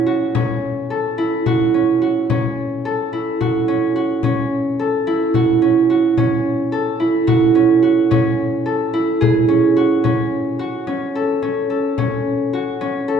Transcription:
Already playing: C#4 E4 A4
0.06 F#4
0.35 C#4, frame drum
0.90 A4, frame drum
1.18 E4
1.46 F#4, frame drum
1.74 C#4
2.02 F#4
2.30 C#4, frame drum
2.85 A4, frame drum
3.13 E4, frame drum
3.41 F#4, frame drum
3.68 C#4
3.96 F#4
4.23 C#4, frame drum
4.79 A4
5.07 E4
5.34 F#4, frame drum
5.62 C#4
5.90 F#4
6.17 C#4, frame drum
6.72 A4
7.00 E4, frame drum
7.27 F#4, frame drum
7.55 C#4
7.82 F#4
8.11 C#4, frame drum
8.66 A4, frame drum
8.94 E4
9.21 G#4, frame drum
9.48 C#4
9.76 F#4, frame drum
10.04 C#4, frame drum
10.59 F#4
10.87 C#4, frame drum
11.15 A4
11.42 C#4, frame drum
11.70 A4
11.98 C#4, frame drum
12.53 F#4
12.81 C#4, frame drum
13.08 A4

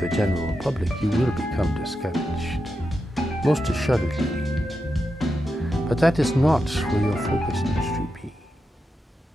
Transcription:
Already playing: E1 E5
0.10 E3 G#3 B3 D4 G4, snare, closed hi-hat
0.24 E1
0.36 closed hi-hat
0.49 kick
0.60 D5, closed hi-hat
0.75 E1
0.86 B1, kick, closed hi-hat
0.91 D5
1.00 snare
1.12 E1 E3 G#3 D4 G4 G#4, snare, closed hi-hat
1.37 G#3 B3 D4 E4 G#4, closed hi-hat
1.50 D2
1.63 G#3 B3 D4 G#4, kick, closed hi-hat
1.88 closed hi-hat
2.13 E3 G#3 B3 D4 G4 G5, snare, closed hi-hat
2.28 E1
2.40 closed hi-hat
2.53 kick
2.66 closed hi-hat
2.79 E1
2.91 B1, kick, closed hi-hat
3.16 E1 E3 G#3 D4 G4 G#5, snare, closed hi-hat
3.31 G5
3.42 G#3 B3 D4 G4 G#5, closed hi-hat
3.56 C#2 E5
3.68 D2 A3 C4 E4 F4 D#5, kick, closed hi-hat
3.84 D5
3.93 C5, closed hi-hat
4.17 D3 F3 A3 C4 E4 F4, snare, closed hi-hat
4.23 C5
4.33 D2
4.45 closed hi-hat
4.57 kick
4.70 closed hi-hat
4.84 D2
4.96 A1, kick, closed hi-hat
5.21 D2 D3 F3 C4 E4, snare, closed hi-hat
5.45 A3 C4 E4 G4, closed hi-hat
5.60 E2
5.72 A1 B3 C4 E4 G4, kick, closed hi-hat
5.98 closed hi-hat
6.22 A3 B3 C4 E4 G4 B4, snare, closed hi-hat
6.36 F1
6.48 open hi-hat
6.61 kick
6.74 E1 G#3 B3 D4 G4 G#4, kick
6.86 E1, snare
6.99 B1
7.03 D5
7.12 E5, mid tom
7.24 E1 E3 G#3 D4 G4, mid tom
7.29 G5
7.41 G#5
7.50 G#3 B3 D4 G4 A5, floor tom
7.63 G1, snare
7.76 A1 A3 B3 C4 E4 G4 B4 A5, kick

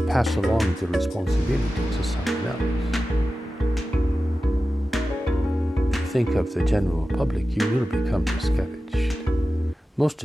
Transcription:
Already playing: D#2 C#4 D#4 F#4 A#4
0.10 shaker
0.26 snare, high timbale
0.43 D#2 C#4 D#4 F#4 A#4, cross-stick, shaker
0.60 snare, clap, closed hi-hat, shaker
0.76 shaker
0.93 C#2 C#4 D#4 F#4 A#4 C#5, shaker
1.11 shaker
1.27 G#1 A#3 D#4 G#4 A#4, kick, downlifter
1.77 A#1 A#3 D#4 G#4 A#4, kick
2.27 A#3 D#4 G#4 A#4, snare, clap
2.60 A#1 A#3 D#4 G#4 A#4, kick
2.94 snare, clap
3.10 G#1 A#3 D#4 G#4 A#4, kick
3.60 A#3 D#4 G#4 A#4, kick
3.77 snare
3.93 D#2 C#4 D#4 F#4 A#4, kick
4.43 C#2 C#4 D#4 F#4 A#4, kick
4.93 C#4 D#4 F#4 A#4 D#5, kick, snare, clap
5.10 G#4 C#5
5.27 D#2 C#4 D#4 F4 F#4 A#4, kick
5.44 C#4 F#4
5.77 D#2 C#4 D#4 F#4 A#4, kick
5.94 snare, clap
6.27 C#2 C#4 D#4 F#4 A#4
6.60 G#1 A#3 D#4 G#4 A#4, kick
7.10 A#1 A#3 D#4 G#4 A#4, kick
7.60 A#3 D#4 G#4 A#4, snare, clap
7.93 A#1 A#3 D#4 G#4 A#4, kick
8.27 snare, clap
8.43 G#1 A#3 D#4 G#4 A#4, kick
8.93 A#3 D#4 G#4 A#4, kick
9.10 snare
9.27 D#2 C#4 D#4 F#4 A#4, kick

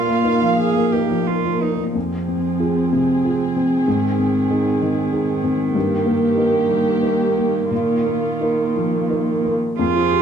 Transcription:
Already playing: A#2 A#3 F4 F5
0.07 A#3
0.24 D#4 A#4
0.42 F3
0.58 G#4
0.76 A#3
0.93 D#4 G4 A#4
1.11 F3
1.28 A#3 F4
1.45 F3
1.61 D#4 A#4
1.79 A#3
1.93 F2 F3 C4 G#4
2.28 C4
2.60 F4 G#4
2.92 C3
3.24 F4 G#4
3.56 C4
3.88 G#2 D#3
4.19 C4
4.50 D#4 G#4
4.82 D#3
5.12 D#4 G#4
5.44 C4
5.75 G2 A#3 G4
6.06 A#3
6.37 D#4 A#4
6.69 G3
7.02 D#4 A#4
7.37 A#3
7.71 A#2 D#3 F4
8.06 A#3
8.41 D#4 A#4
8.76 F3
9.10 D#4 A#4
9.45 A#3
9.79 F2 F4 G#4 C5
9.96 F4
10.12 G4

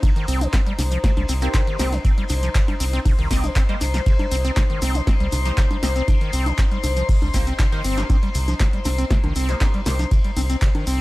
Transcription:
Already playing: D#4 C5 A#5
0.03 C3, kick, closed hi-hat, ride, high conga, shekere
0.16 D#3, closed hi-hat
0.28 C2 C4, open hi-hat, ride, shekere
0.41 D#3, closed hi-hat, high conga, shekere
0.53 C4, kick, snare, clap, closed hi-hat, ride, shekere
0.67 G3, closed hi-hat
0.79 C2 C3, snare, open hi-hat, ride, high conga, shekere
0.91 F3, closed hi-hat, shekere
1.04 C3, kick, snare, closed hi-hat, ride, shekere
1.12 C6
1.17 C2 G3, closed hi-hat, high conga
1.29 C2 C4, open hi-hat, ride, shekere
1.41 A#3 C4 D#4 G4 C5, closed hi-hat, shekere
1.54 C3, kick, snare, clap, closed hi-hat, ride, high conga, shekere
1.67 D#3, closed hi-hat
1.79 C2 A#3 C4 D#4 G4 C5, snare, open hi-hat, ride, shekere
1.92 D#3, snare, closed hi-hat, high conga, shekere
2.04 C4, kick, closed hi-hat, ride, shekere
2.18 G3, closed hi-hat
2.29 C2 C3, open hi-hat, ride, high conga, shekere
2.43 F3, closed hi-hat, shekere
2.55 C3, kick, snare, clap, closed hi-hat, ride, shekere
2.68 G3, closed hi-hat, high conga
2.80 C2 C4, open hi-hat, ride, shekere
2.93 C4, closed hi-hat, shekere
3.05 C3, kick, closed hi-hat, open hi-hat, high conga, shekere
3.19 C2 D#3, closed hi-hat
3.30 C2 A#3 C4 D#4 G4 D#5, kick, snare, open hi-hat, ride, shekere
3.44 D#3, closed hi-hat, ride, high conga, shekere
3.56 C4, kick, snare, clap, closed hi-hat, ride, shekere
3.69 G3 A#3 D#4 G4 C5, closed hi-hat
3.81 C2 C3, open hi-hat, ride, high conga, shekere
3.94 F3, snare, closed hi-hat, shekere
4.06 C3, kick, closed hi-hat, ride, shekere
4.19 G3, closed hi-hat, high conga
4.31 C2 C4, open hi-hat, ride, shekere
4.45 C4, closed hi-hat, shekere
4.56 C3, kick, snare, clap, closed hi-hat, high conga, shekere
4.70 D#3, closed hi-hat
4.82 C2 C4, snare, open hi-hat, ride, shekere
4.94 D#3, closed hi-hat, high conga, shekere
5.07 C4, kick, snare, closed hi-hat, ride, shekere
5.20 C2 G3, closed hi-hat
5.32 C2 C3, open hi-hat, ride, high conga, shekere
5.45 F3 A#3 D#4 G4 C5, closed hi-hat, shekere
5.57 C3, kick, snare, clap, closed hi-hat, ride, shekere
5.71 G3, closed hi-hat, high conga
5.83 C2 A#3 C4 D#4 G4 C5, snare, open hi-hat, ride, shekere
5.96 C4, snare, closed hi-hat, shekere
6.08 C3, kick, closed hi-hat, ride, high conga, shekere
6.21 D#3, closed hi-hat
6.33 C2 C4, open hi-hat, ride, shekere
6.46 D#3, closed hi-hat, high conga, shekere
6.58 C4, kick, snare, clap, closed hi-hat, ride, shekere
6.71 G3, closed hi-hat
6.84 C2 C3, open hi-hat, ride, high conga, shekere
6.96 F3, closed hi-hat, shekere
7.09 C3, kick, closed hi-hat, open hi-hat, shekere
7.22 C2 G3, closed hi-hat, high conga
7.34 C2 A#3 C4 D#4 G4 C5, kick, snare, open hi-hat, ride, shekere
7.47 C4, closed hi-hat, ride, shekere
7.59 C3, kick, snare, clap, closed hi-hat, ride, high conga, shekere
7.72 D#3 A#3 D#4 G4 C5, closed hi-hat
7.84 G1 C4, open hi-hat, ride, shekere
7.97 D#3 A#3 D#4 G4 C5, snare, closed hi-hat, high conga, shekere
8.09 C4, kick, closed hi-hat, ride, high conga, shekere
8.23 G3, closed hi-hat
8.34 C2 C3, open hi-hat, ride, shekere
8.48 F3, closed hi-hat, high conga, shekere
8.60 C3, kick, snare, clap, closed hi-hat, ride, shekere
8.73 G3, closed hi-hat
8.85 C2 C4, snare, open hi-hat, ride, high conga, shekere
8.98 C4, closed hi-hat, shekere
9.10 C3, kick, snare, closed hi-hat, ride, shekere
9.24 C2 D#3, closed hi-hat, high conga
9.36 C2 C4, open hi-hat, ride, shekere
9.49 D#3 A#3 D#4 G4 C5, closed hi-hat, shekere
9.61 C4, kick, snare, clap, closed hi-hat, ride, high conga, shekere
9.74 G3, closed hi-hat
9.86 C2 C3 A#3 D#4 G4 C5, snare, open hi-hat, ride, shekere
9.99 F3, snare, closed hi-hat, high conga, shekere
10.11 C3, kick, closed hi-hat, ride, shekere
10.24 G3, closed hi-hat
10.36 C2 C4, open hi-hat, ride, high conga, shekere
10.50 C4, closed hi-hat, shekere
10.61 C3, kick, snare, clap, closed hi-hat, ride, shekere
10.75 D#3, closed hi-hat, high conga
10.87 C2 C4, open hi-hat, ride, shekere

